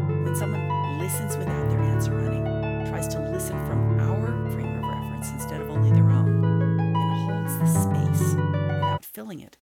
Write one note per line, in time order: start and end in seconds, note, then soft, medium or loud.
0.00 1.48 G2 medium
0.00 1.47 D3 soft
0.00 1.47 F4 soft
0.00 0.25 B4 medium
0.00 0.53 A5 medium
0.00 0.68 B5 medium
0.09 1.29 A4 soft
0.26 1.13 B4 medium
0.41 0.98 F5 medium
0.54 0.82 A5 medium
0.70 1.47 B5 medium
0.83 2.61 A5 medium
1.00 1.48 F5 medium
1.14 1.47 B4 soft
1.30 2.10 A4 soft
1.46 3.51 D2 medium
1.61 3.52 A2 soft
1.78 3.53 E4 soft
1.93 3.31 F#4 soft
2.11 3.14 A4 soft
2.27 2.96 E5 soft
2.45 2.79 F#5 medium
2.62 4.62 A5 medium
2.80 3.53 F#5 soft
2.98 3.53 E5 soft
3.15 4.06 A4 soft
3.32 3.53 F#4 soft
3.52 5.77 D2 medium
3.70 5.74 A2 soft
3.89 5.76 F4 soft
4.07 5.57 A4 soft
4.26 5.38 B4 soft
4.45 5.20 F5 soft
4.64 5.00 A5 soft
4.83 6.93 B5 medium
5.02 7.77 A5 soft
5.22 5.77 F5 soft
5.40 6.42 B4 soft
5.58 7.77 A4 soft
5.75 7.77 A2 medium
5.91 7.59 E3 soft
6.09 7.44 C#4 soft
6.26 7.76 G#4 soft
6.43 7.27 B4 medium
6.60 7.76 C#5 medium
6.78 7.10 G#5 medium
6.95 8.81 B5 medium
7.11 7.76 G#5 medium
7.28 8.36 B4 medium
7.45 7.77 C#4 medium
7.60 7.77 E3 medium
7.75 8.98 G2 medium
7.90 8.98 D3 medium
8.07 8.98 D4 medium
8.20 8.98 F#4 medium
8.38 8.98 B4 medium
8.53 8.98 D5 medium
8.69 8.98 F#5 medium
8.82 8.98 B5 medium